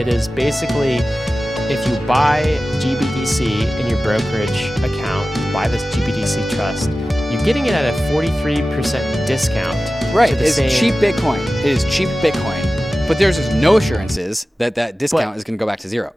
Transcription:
Already playing: double bass G1
0.11 double bass A1, analog synth pad C#3 B3 A4, tine electric piano A3 C#4 E4 A4, lead electric guitar C#5, kick, closed hi-hat
0.40 double bass A1, lead electric guitar E5, closed hi-hat
0.69 double bass A1, tine electric piano A3 C#4 E4 A4, snare, closed hi-hat
0.98 double bass A1, lead electric guitar C#5, kick, closed hi-hat
1.28 double bass A1, tine electric piano A3 C#4 E4 A4, lead electric guitar C#5, kick, closed hi-hat
1.57 double bass A1, tine electric piano A3 C#4 E4 A4, lead electric guitar C#5, closed hi-hat, cowbell
1.86 double bass A1, lead electric guitar C#5, snare, closed hi-hat
2.00 tine electric piano A3 C#4 E4 A4
2.15 double bass E1, lead electric guitar B4, closed hi-hat, mid tom
2.44 double bass F#1, analog synth pad A3 F#4, tine electric piano A3 C#4 F#4 A4, kick, closed hi-hat
2.73 double bass F#1, closed hi-hat
3.02 double bass F#1, tine electric piano A3 C#4 F#4 A4, lead electric guitar A4, snare, closed hi-hat
3.32 double bass F#1, kick, closed hi-hat
3.46 mid tom
3.61 double bass F#1, tine electric piano A3 C#4 F#4 A4, lead electric guitar C#5, kick, closed hi-hat
3.90 double bass F#1, tine electric piano A3 C#4 F#4 A4, kick, closed hi-hat
4.04 mid tom
4.19 double bass F#1, lead electric guitar A4, snare, closed hi-hat
4.34 tine electric piano A3 C#4 F#4 A4
4.48 double bass F#1, lead electric guitar B4, closed hi-hat, mid tom
4.77 double bass G1, analog synth pad D3 B3 G4, tine electric piano B3 D4 G4 B4, lead electric guitar G4, kick, closed hi-hat
5.06 double bass G1, lead electric guitar A4, closed hi-hat
5.35 double bass G1, tine electric piano B3 D4 G4 B4, snare, closed hi-hat
5.65 double bass G1, lead electric guitar B4, kick, closed hi-hat
5.94 double bass G1, tine electric piano B3 D4 G4 B4, lead electric guitar B4, kick, closed hi-hat
6.23 double bass G1, tine electric piano B3 D4 G4 C#5, closed hi-hat, cowbell
6.52 double bass G1, snare, closed hi-hat
6.67 tine electric piano B3 D4 G4 B4
6.81 double bass D2, tine electric piano A3 D4 F#4 A4, analog synth pad A3 F#4, closed hi-hat, mid tom
7.10 lead electric guitar D5, kick, closed hi-hat
7.39 double bass D2, closed hi-hat
7.68 double bass D2, tine electric piano A3 D4 F#4 A4, snare, closed hi-hat
7.98 double bass D2, kick, closed hi-hat
8.27 double bass D2, tine electric piano A3 D4 F#4 A4, kick, closed hi-hat
8.56 double bass D2, tine electric piano A3 D4 F#4 A4, closed hi-hat, cowbell
8.85 double bass D2, lead electric guitar C#5, snare, closed hi-hat
9.00 tine electric piano A3 D4 F#4 A4
9.14 double bass G1, lead electric guitar D5, closed hi-hat, mid tom
9.43 double bass A1, analog synth pad C#3 B3 A4, tine electric piano A3 C#4 E4 A4, lead electric guitar C#5, kick, closed hi-hat
9.72 double bass A1, lead electric guitar E5, closed hi-hat
10.01 double bass A1, tine electric piano A3 C#4 E4 A4, snare, closed hi-hat
10.31 double bass A1, lead electric guitar C#5, kick, closed hi-hat
10.60 double bass A1, tine electric piano A3 C#4 E4 A4, lead electric guitar C#5, kick, closed hi-hat
10.89 double bass A1, tine electric piano A3 C#4 E4 A4, closed hi-hat, cowbell
11.18 double bass A1, lead electric guitar A4, snare, closed hi-hat
11.33 tine electric piano A3 C#4 E4 A4
11.47 double bass E1, lead electric guitar B4, closed hi-hat, mid tom
11.76 double bass F#1, analog synth pad A3 F#4, tine electric piano A3 C#4 F#4 A4, lead electric guitar C#5, kick, closed hi-hat
12.05 double bass F#1, closed hi-hat
12.34 double bass F#1, tine electric piano A3 C#4 F#4 A4, lead electric guitar C#5, snare, closed hi-hat
12.64 double bass F#1, kick, closed hi-hat
12.78 mid tom
12.93 double bass D2, analog synth pad D3 A3, tine electric piano A3 D4 F#4 A4, lead electric guitar D5, kick, closed hi-hat
13.22 double bass D2, tine electric piano A3 D4 F#4 A4, kick, closed hi-hat
13.36 mid tom
13.51 double bass D2, closed hi-hat, high tom
13.66 tine electric piano A3 D4 F#4 A4, mid tom
13.80 double bass C#2, closed hi-hat, mid tom
13.95 floor tom
14.09 double bass D2, tine electric piano A3 D4 F#4 A4, kick, closed hi-hat

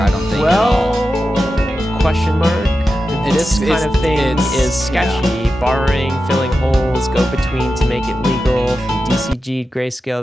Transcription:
0.07 fingered electric bass A1, clean electric guitar A2 A4, kick, crash
0.29 clean electric guitar C#4, snare, closed hi-hat
0.50 clean electric guitar C#4 B4, snare, closed hi-hat
0.60 clean electric guitar E4
0.71 fingered electric bass A1, clean electric guitar G#4 C#5, kick, snare, closed hi-hat
0.93 clean electric guitar E4, closed hi-hat
1.14 clean electric guitar E3 A4, closed hi-hat
1.35 clean electric guitar C#4 C#5, snare, closed hi-hat
1.57 fingered electric bass A1, clean electric guitar F#4, kick, closed hi-hat
1.69 clean electric guitar G#4
1.78 fingered electric bass A1, clean electric guitar A2 A4, closed hi-hat
2.00 fingered electric bass E2, clean electric guitar A2 A4, kick, closed hi-hat
2.22 clean electric guitar C#4, closed hi-hat
2.43 clean electric guitar C#4 B4, snare, closed hi-hat
2.54 clean electric guitar E4
2.65 fingered electric bass C#2, clean electric guitar G#4 C#5, kick, closed hi-hat
2.86 fingered electric bass A1, clean electric guitar E4, kick, closed hi-hat
3.08 clean electric guitar E3 A4, closed hi-hat
3.29 clean electric guitar F#2 C#5, snare, closed hi-hat
3.51 fingered electric bass A1, clean electric guitar G#2, kick, closed hi-hat
3.72 clean electric guitar A2 A4, closed hi-hat
3.94 fingered electric bass B1, clean electric guitar B2 A4, kick, closed hi-hat
4.16 clean electric guitar C#4, closed hi-hat
4.37 clean electric guitar D4 B4, snare, closed hi-hat
4.59 fingered electric bass B1, clean electric guitar A4 C#5, kick, closed hi-hat
4.80 clean electric guitar D4, closed hi-hat
5.02 clean electric guitar F#3 A4, snare, closed hi-hat
5.23 clean electric guitar C#4 C#5, snare, closed hi-hat
5.45 fingered electric bass B1, clean electric guitar G#4, kick, snare, closed hi-hat
5.66 fingered electric bass B1, clean electric guitar B2 A4, closed hi-hat
5.87 fingered electric bass F#2, clean electric guitar B2 A4, kick, closed hi-hat
6.09 clean electric guitar C#4, closed hi-hat
6.30 clean electric guitar D4 B4, snare, closed hi-hat
6.52 fingered electric bass D2, clean electric guitar A4 C#5, kick, closed hi-hat
6.73 fingered electric bass B1, clean electric guitar D4, kick, closed hi-hat
6.95 clean electric guitar F#3 A4, closed hi-hat
7.16 clean electric guitar C#4 C#5, snare, closed hi-hat
7.37 fingered electric bass B1, clean electric guitar F#4, kick, closed hi-hat
7.48 clean electric guitar G#4
7.58 clean electric guitar B2 A4, closed hi-hat
7.80 fingered electric bass A1, clean electric guitar A2 A4, kick, closed hi-hat
8.02 clean electric guitar C#4, closed hi-hat
8.24 clean electric guitar E4 B4, snare, closed hi-hat
8.45 fingered electric bass A1, clean electric guitar F#4 C#5, kick, closed hi-hat
8.56 clean electric guitar G#4
8.67 clean electric guitar C#4, snare, closed hi-hat
8.78 clean electric guitar E4
8.88 clean electric guitar E3 A4, closed hi-hat
9.10 clean electric guitar C#4 C#5, snare, closed hi-hat

